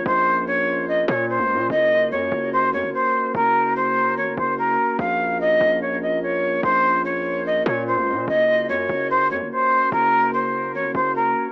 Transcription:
<<
  \new Staff \with { instrumentName = "Flute" } { \time 4/4 \key ges \lydian \tempo 4 = 146 c''4 des''4 ees''8 des''8 c''4 | ees''4 des''4 c''8 des''8 c''4 | bes'4 c''4 des''8 c''8 bes'4 | f''4 ees''4 des''8 ees''8 des''4 |
c''4 des''4 ees''8 des''8 c''4 | ees''4 des''4 c''8 des''8 c''4 | bes'4 c''4 des''8 c''8 bes'4 | }
  \new Staff \with { instrumentName = "Glass harmonica" } { \time 4/4 \key ges \lydian << { <f' bes'>1 | <ges' bes'>1~ | <ges' bes'>1 | <f' bes'>1~ |
<f' bes'>1 | <ges' bes'>1~ | <ges' bes'>1 | } \\ { des'1 | des'1~ | des'1~ | des'1~ |
des'1~ | des'1~ | des'1 | } >> }
  \new Staff \with { instrumentName = "Glass harmonica" } { \time 4/4 \key ges \lydian bes1~ | bes1~ | bes1 | bes1~ |
bes1~ | bes1~ | bes1 | }
  \new Staff \with { instrumentName = "808-style bass" } { \clef bass \time 4/4 \key ges \lydian bes,,2~ bes,,8 bes,8. des,16. bes,16. | ges,,4 ges,8 ges,,4 ges,16 ges,,16 r4 | ges,,2 a,,16 ges,,16 ges,,4 r8 | bes,,4. bes,,2~ bes,,8 |
bes,,2~ bes,,8 bes,8. des,16. bes,16. | ges,,4 ges,8 ges,,4 ges,16 ges,,16 r4 | ges,,2 a,,16 ges,,16 ges,,4 r8 | }
>>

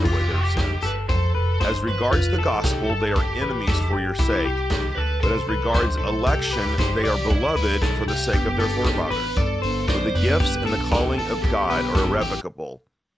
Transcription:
<<
  \new Staff \with { instrumentName = "Clean electric guitar" } { \time 4/4 \key f \lydian \tempo 4 = 116 f'8 g'4 a'8 c''8 b'8 c''4 | f'8 a'8 g'8 a'4 b'8 a'8 g'8 | e'8 g'4 a'8 c''8 b'8 c''4 | g'8 b'8 c''8 d''4 b'8 a'8 g'8 |
g'8 a'4 b'8 d''8 c''8 d''4 | g'8 a'8 g'8 a'4 b'8 a'8 g'8 | }
  \new Staff \with { instrumentName = "Lead electric guitar" } { \time 4/4 \key f \lydian g'8 g'4 b'8 a'4 c''8 b'8~ | b'8 a'4. g'4. r8 | g'8 g'4 b'8 a'4 g'8 a'8~ | a'8 g'4. e'4. r8 |
g'8 g'4 b'8 a'4 c''8 b'8~ | b'8 a'4. g'4. r8 | }
  \new Staff \with { instrumentName = "Steel-string acoustic guitar" } { \time 4/4 \key f \lydian r1 | r1 | r1 | r1 |
<g, d g b d'>8. <g b d'>4.~ <g b d'>16 <d g b d'>8 <d g b d'>8 <d g b d'>8 | <g, d g b d'>8. <g b d'>4.~ <g b d'>16 <d g b d'>8 <d g b d'>8 <e g c' e'>8 | }
  \new Staff \with { instrumentName = "Picked electric bass" } { \clef bass \time 4/4 \key f \lydian f,,8 f,,4 g,,8 f,8 f,,8 r8 g,,8 | f,,8. a,,16 c,8 g,,4 a,,8 f,,8 g,,8 | c,8 c,4 d,8 c8 c,8 d,8 b,,8 | c,8. d,16 g,,8 c,4 d,8 b,,8 c,8 |
g,,8 g,,4 a,,8 g,8 g,,8 a,,8 f,,8 | g,,8. b,,16 d,8 a,,4 b,,8 g,,8 a,,8 | }
  \new DrumStaff \with { instrumentName = "Drums" } \drummode { \time 4/4 <cymc bd>4 <hh bd sn>4 <hh bd>4 <hh bd sn>4 | <hh bd>4 <hh bd sn>4 <hh bd>4 <hh bd sn>4 | <hh bd>4 <hh bd sn>4 <hh bd>4 <hh bd sn>4 | <hh bd>8 hho8 <hh bd sn>8 hho8 <hh bd>8 hho8 <hh bd sn>8 hho8 |
<hh bd>8 hho8 <hh bd sn>8 hho8 <hh bd>8 hho8 <hh bd sn>8 hho8 | <hh bd>8 hho8 <hh bd sn>8 hho8 <hh bd>8 hho8 <hh bd sn>8 hho8 | }
>>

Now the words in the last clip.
away their sins. As regards the gospel, they are enemies for your sake. But as regards election, they are beloved for the sake of their forefathers. For the gifts and the calling of God are irrevocable.